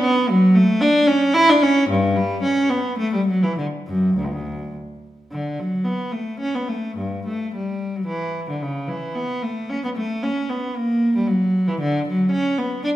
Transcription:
0.01 B3
0.29 F#3
0.55 A3
0.81 D4
1.07 C#4
1.34 E4
1.49 D4
1.63 C#4
1.90 G2
2.16 G3
2.43 C#4
2.69 B3
2.98 A3
3.14 G3
3.27 F#3
3.43 E3
3.58 D3
3.87 F#2
4.16 D2
4.24 C#2
4.31 D2
5.32 D3
5.59 F#3
5.84 B3
6.12 A3
6.40 C#4
6.55 B3
6.68 A3
6.97 G2
7.27 A3
7.55 G3
7.96 F#3
8.06 E3
8.50 D3
8.62 C#3
8.88 E3
9.16 B3
9.42 A3
9.70 C#4
9.84 B3
9.97 A3
10.23 C#4
10.49 B3
10.76 A#3
11.15 G3
11.27 F#3
11.67 E3
11.81 D3
12.08 F#3
12.32 C#4
12.58 B3
12.84 D4

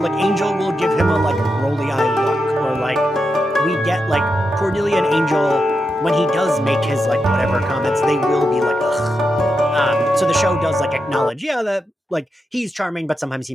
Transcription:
Already playing: D2 A2 D3 D#4 G4 A4
0.01 tabla te
0.09 D3
0.21 G4, tabla na
0.41 tabla na
0.60 tabla te
0.71 D2
0.80 A4, tabla te
1.00 A#4, tabla na, tabla ge
1.08 A#4
1.15 A#4, tabla ge
1.23 A#4
1.31 A2 A#4
1.38 A#4, tabla na
1.45 A#4
1.59 tabla te
1.78 tabla na
1.92 D3
1.98 A4, tabla na
2.17 G4, tabla te
2.27 A4
2.37 tabla te
2.52 D3
2.56 tabla na
2.75 tabla ke
2.96 D5, tabla na
3.13 D2 C#5, tabla te
3.34 D5, tabla na
3.53 C#5, tabla na
3.73 A2, tabla te
3.93 tabla te
4.13 A2 A#4, tabla na, tabla ge
4.32 tabla ge
4.52 tabla na
4.72 D3, tabla ke
4.82 tabla te
4.92 A4, tabla na
5.11 A#4, tabla na
5.31 D3 G4, tabla te
5.50 A4, tabla te
5.69 tabla te
5.78 tabla te
5.89 tabla ke
5.95 D2, tabla te
6.08 D5, tabla na
6.27 C#5, tabla te
6.47 D5, tabla na
6.55 A2
6.66 C#5, tabla na
6.74 C#5
6.82 C#5, tabla te
6.90 C#5
6.97 C#5
7.05 C#5, tabla te
7.12 D3 C#5
7.24 A#4, tabla na, tabla ge
7.34 A#4
7.40 A#4, tabla ge
7.48 A#4
7.55 A#4
7.62 A#4, tabla na
7.70 A#4
7.76 D3
7.83 A4, tabla te
8.02 G4, tabla na
8.22 F#4, tabla na
8.36 D2
8.41 A4, tabla te
8.61 A#4, tabla te
8.80 D5, tabla na
8.97 A2, tabla ke
9.19 D5, tabla na
9.38 C#5, tabla ke
9.48 tabla te
9.56 D3 D5, tabla na
9.76 C#5, tabla na
9.86 C#5
9.93 C#5, tabla te
10.00 C#5
10.06 C#5
10.14 D3 C#5, tabla te
10.21 C#5
10.35 A#4, tabla na, tabla ge
10.54 tabla ge
10.73 D2, tabla na
10.93 tabla te
11.12 A4, tabla na

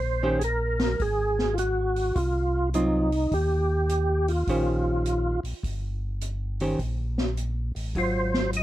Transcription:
Already playing: A#1 C5
0.23 D#3 C#4 G4 C5
0.39 G#4, closed hi-hat
0.44 A#4
0.80 snare, open hi-hat
1.00 G#1 G#4, kick, open hi-hat
1.39 snare
1.54 F4, closed hi-hat
1.59 F#4
1.96 open hi-hat
2.15 C2 F4, kick, open hi-hat
2.74 F#3 C4 D#4 F4, closed hi-hat
3.12 open hi-hat
3.32 D#2 G4, kick, open hi-hat
3.89 closed hi-hat
4.28 F4, open hi-hat
4.47 A#1 D#3 C#4 G4 C5, kick, open hi-hat
5.06 closed hi-hat
5.43 A#1, open hi-hat
5.63 G1, kick, open hi-hat
6.21 closed hi-hat
6.60 D#3 C#4 G4 C5, open hi-hat
6.79 A#1, kick, open hi-hat
7.18 snare
7.37 closed hi-hat
7.75 A1, open hi-hat
7.95 G#1 F#3 F4 C5, kick, open hi-hat
8.34 snare
8.53 D#5, closed hi-hat

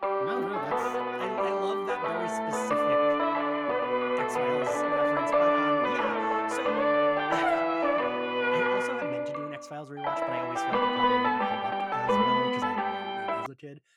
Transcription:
0.02 G2 G3 G4, high woodblock
0.53 A3 A4
0.71 B2 B3 B4, high woodblock, low woodblock
0.80 B3
0.94 B3
1.01 B3
1.07 B3
1.21 A3 A4
1.38 G2 G3 G4, high woodblock
1.89 B3 B4
2.04 A2 A3 A4, low woodblock
2.53 B3 B4
2.70 D3 D4 D5, high woodblock
3.20 E4 E5
3.35 D3 D4, high woodblock, low woodblock
3.40 D5
3.68 B2 B3 B4
3.79 B2 B3 D5
3.84 B4
4.01 high woodblock
4.18 A3 A4
4.33 B2 B3
4.37 B4
4.62 E5
4.66 D3 D4 D5, low woodblock
4.75 D4
4.83 D4
4.92 D4
4.96 D4
5.05 D4
5.17 E4 E5
5.32 D3 D4 D5, high woodblock
5.81 B2 B3 B4
5.99 A2 A3, high woodblock, low woodblock
6.03 A4
6.09 A3
6.15 A3
6.23 A3
6.31 A3
6.38 A3
6.51 B3 B4
6.65 D3 D4 D5, high woodblock
7.17 G4 G5
7.31 E3 E4, low woodblock
7.37 E5
7.82 D4 D5
7.98 B2 B3, high woodblock
8.02 B4
8.66 high woodblock, low woodblock
9.02 D4
9.34 high woodblock
9.97 G5
10.04 E3 E4 E5, low woodblock
10.16 E4
10.22 E4
10.28 E4
10.37 E4
10.43 E4
10.56 G4 G5
10.72 B3 B4 B5, high woodblock
10.82 B4
10.89 B4
10.96 B4
11.03 B4
11.10 B4
11.24 A4 A5
11.40 G3 G4 G5, high woodblock, low woodblock
11.51 G4
11.64 G4
11.72 G4
11.80 G4
11.92 A4 A5
12.09 B3 B4 B5, high woodblock
12.62 A4 A5
12.76 G3 G4 G5, low woodblock
13.09 E4
13.28 E4 E5

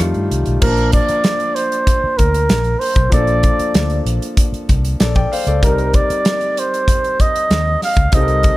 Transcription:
0.00 F2 D#3 G3 A3 F4
0.14 G2, closed hi-hat
0.31 C2, closed hi-hat
0.46 B1, closed hi-hat
0.61 A#1 F3 A#3 D4 A#4 A5, kick, crash
0.77 closed hi-hat
0.92 D5, kick, closed hi-hat
1.09 muted fingered electric bass stroke, closed hi-hat
1.24 snare, closed hi-hat
1.40 closed hi-hat
1.55 C5, closed hi-hat
1.72 closed hi-hat
1.87 kick, closed hi-hat
2.04 muted fingered electric bass stroke
2.18 D2 A#4, kick, closed hi-hat
2.34 closed hi-hat
2.49 A#1, snare, closed hi-hat
2.64 closed hi-hat
2.80 C5, open hi-hat
2.96 B1, kick, closed hi-hat
3.10 A#1 F3 A#3 D4 D5, kick, closed hi-hat
3.14 A4
3.27 closed hi-hat
3.43 kick, closed hi-hat
3.59 muted fingered electric bass stroke, closed hi-hat
3.74 D2, snare, closed hi-hat
3.90 closed hi-hat
4.05 A#1, closed hi-hat
4.22 closed hi-hat
4.37 kick, closed hi-hat
4.52 muted fingered electric bass stroke, closed hi-hat
4.69 C2, kick, closed hi-hat
4.85 closed hi-hat
5.00 A#1 A4 D5, snare, closed hi-hat
5.15 D5 G5, kick, closed hi-hat
5.32 C5 F5, open hi-hat
5.47 C#2 A4 D5, closed hi-hat
5.62 C2 G3 C4 D#4 A#4, kick, closed hi-hat
5.66 A#4
5.78 closed hi-hat
5.94 D5, kick, closed hi-hat
6.10 muted fingered electric bass stroke, closed hi-hat
6.25 snare, closed hi-hat
6.41 closed hi-hat
6.57 C5, closed hi-hat
6.74 closed hi-hat
6.88 kick, closed hi-hat
7.04 closed hi-hat
7.20 D#5, kick, closed hi-hat
7.36 closed hi-hat
7.51 D#2, snare, closed hi-hat
7.82 F5, snare, open hi-hat
7.97 C#2, kick, closed hi-hat
8.12 C2 G3 C4 D#4 D#5, kick, closed hi-hat
8.16 A4
8.23 A#4
8.28 closed hi-hat
8.43 kick, closed hi-hat

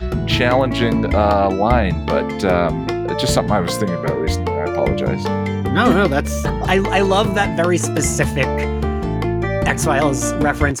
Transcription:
Already playing: F#4 E5
0.12 A1 E3 G#3 B3 E4 B4, high bongo, low bongo, high conga
0.31 E4 A4, high conga
0.50 E3 A3 C#4 E4, high bongo, high conga, claves
0.71 C#4 E4, high bongo, high conga
0.91 E3 A3 C#4 E4, high bongo, high conga
1.11 E2 A3 C#4 E4 A4, high bongo, high conga, claves
1.31 muted nylon-string guitar stroke, high bongo, high conga
1.44 F4
1.49 E4 E5, high conga
1.70 D2 E3 A3 C#4 E4, high bongo, low bongo, high conga, claves
1.90 A4, high conga
2.08 D3 A3 C4 D4 F4 A4, high bongo
2.29 F4, high bongo, high conga, claves
2.48 D3 A3 C4 F4 G4, high bongo, high conga
2.69 A1 A3 C4 F4 A4, high bongo, high conga
2.88 F4, muted nylon-string guitar stroke, high bongo, high conga, claves
3.08 A4 D5, high conga
3.28 A#1 D3 A3 C4 F4 A4, high bongo, low bongo, high conga
3.48 F4, high conga
3.68 D3 A#3 D4 F4 C5, high bongo, high conga, claves
3.87 D4, high bongo, high conga
4.06 D3 A#3 D4 F4 A#4, high bongo, high conga
4.27 F2 A#3 D4 F4, high bongo, high conga, claves
4.47 A4, muted nylon-string guitar stroke, high bongo, high conga
4.66 F4 D5, high conga
4.86 G2 D3 A#3 D4 F4, high bongo, low bongo, high conga, claves
5.06 A#4, high conga
5.25 D3 G3 A#3 D4 G4 A4, high bongo, high conga
5.46 G4, high bongo, high conga, claves
5.65 G3 A#3 D4 G4, high bongo, high conga
5.85 D2 G3 A#3 D4 G4 A#4, high bongo, high conga
6.05 muted nylon-string guitar stroke, high bongo, high conga, claves
6.25 D5, high conga
6.45 A1 G3 A#3 D4 G4 A4 A#4, high bongo, low bongo, high conga
6.64 G4 A4, high conga
6.84 E3 A3 C#4 E4 A4, high bongo, claves
7.04 E4, high bongo, high conga
7.24 E3 A3 C#4 E4, high bongo, high conga
7.44 A2 A3 C#4 E4 A4, high bongo, high conga, claves
7.64 muted nylon-string guitar stroke, high bongo, high conga
7.83 F4 E5, high bongo, high conga
7.97 high bongo
8.03 D2 E3 A3 C#4 E4, high conga, claves
8.23 A4, low bongo, high conga
8.43 D3 A3 D4 F4 A4, high bongo, high conga
8.63 F4, high bongo, high conga, claves
8.82 D3 A3 D4 F4 G4, high bongo, high conga
9.02 A1 A3 D4 F4 A4, high bongo, high conga
9.22 F4, muted nylon-string guitar stroke, high bongo, high conga, claves
9.42 G4 D5, high conga
9.62 A#1 D3 A3 D4 F4 A4, high bongo, low bongo, high conga
9.81 F4, high conga
10.01 D3 A#3 D4 F4, high bongo, high conga, claves
10.21 D4, high bongo, high conga
10.41 D3 A#3 D4 F4, high bongo, high conga
10.60 F2 A#3 D4 F4, high bongo, high conga, claves

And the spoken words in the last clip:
challenging uh, line. But um, just something I was thinking about recently. I apologize. No, no, that's I I love that very specific X Files reference.